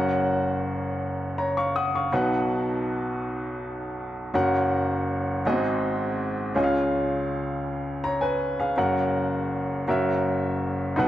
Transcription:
Already playing: F#1 F#2 C#4 F#4 A#4 F#5
1.38 C#5 A#5
1.57 F5 C#6
1.76 F#5 D#6
1.95 F5 C#6
2.12 B1 B2 D#4 F#4 B4 F#5
4.34 F#1 F#2 C#4 F#4 A#4 F#5
5.45 G#1 G#2 B3 F#4 G#4 D#5
5.52 C4
6.55 C#2 C#3 C#4 F4 G#4 D#5
6.64 F5
8.04 C#5 A#5
8.21 B4 G#5
8.60 G#4 F5
8.76 F#1 F#2 C#4 F#4 A#4 F#5
9.88 F#1 F#2 C#4 F#4 A#4 E5
10.96 B1 B2 D#4 F#4 B4 F#5

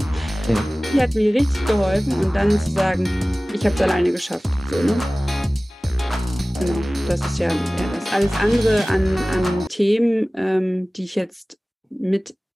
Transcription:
0.00 D#2, kick, closed hi-hat, tambourine
0.16 tambourine
0.28 G#1, snare, tambourine
0.44 closed hi-hat, tambourine
0.55 D#2, clap, closed hi-hat, tambourine
0.71 tambourine
0.83 C#4 F4 F#4 A#4, tambourine
0.99 D#2, kick, closed hi-hat, tambourine
1.11 closed hi-hat, tambourine
1.39 C#2, kick, tambourine
1.55 C#4 F4 F#4 A#4, closed hi-hat, tambourine
1.67 clap, closed hi-hat, tambourine
1.83 tambourine
1.95 C#2, snare, tambourine
2.10 D#2, closed hi-hat, tambourine
2.23 kick, closed hi-hat, tambourine
2.39 tambourine
2.50 snare, tambourine
2.66 D#2, closed hi-hat, tambourine
2.78 clap, closed hi-hat, tambourine
2.94 F#2, tambourine
3.05 C#4 F4 F#4 A#4, kick, tambourine
3.21 kick, closed hi-hat, tambourine
3.33 closed hi-hat, tambourine
3.49 snare
3.61 D#2, kick, tambourine
3.77 C#4 F4 F#4 G#4, closed hi-hat, tambourine
3.88 clap, closed hi-hat, tambourine
4.05 tambourine
4.17 tambourine
4.33 closed hi-hat, tambourine
4.44 C#2, kick, closed hi-hat, tambourine
4.60 tambourine
4.72 F2, snare, tambourine
4.88 closed hi-hat, tambourine
5.00 C#2, clap, closed hi-hat, tambourine
5.16 tambourine
5.28 C#4 D#4 F4 G#4, tambourine
5.43 C#2, kick, closed hi-hat, tambourine
5.56 closed hi-hat, tambourine
5.84 B1, kick, tambourine
5.99 C#4 D#4 F4 G#4, closed hi-hat, tambourine
6.11 clap, closed hi-hat, tambourine
6.15 closed hi-hat
6.19 closed hi-hat
6.23 closed hi-hat
6.27 closed hi-hat, tambourine
6.30 closed hi-hat
6.33 closed hi-hat
6.36 B1, snare, closed hi-hat, tambourine
6.54 C#2, closed hi-hat, tambourine
6.61 closed hi-hat
6.66 closed hi-hat, tambourine
6.75 closed hi-hat
6.83 tambourine
6.95 snare, tambourine
7.10 C#2, closed hi-hat, tambourine
7.23 clap, closed hi-hat, tambourine
7.38 F2, tambourine
7.50 C#4 D#4 F4 G#4, clap, tambourine
7.66 closed hi-hat, tambourine
7.77 B1, closed hi-hat, tambourine, reverse cymbal
7.94 snare, tambourine
8.02 F4 G#4, snare, tambourine
8.06 C#4 D#4
8.11 snare
8.21 G#1, closed hi-hat, tambourine
8.33 snare, clap, closed hi-hat, tambourine
8.49 snare, tambourine
8.61 tambourine
8.77 snare, closed hi-hat, tambourine
8.88 D#2 D#4 C#5 A#5, kick, closed hi-hat, tambourine
9.05 tambourine
9.17 G#1 F#4, snare, tambourine
9.32 closed hi-hat, tambourine
9.45 D#2, clap, closed hi-hat, tambourine
9.60 tambourine

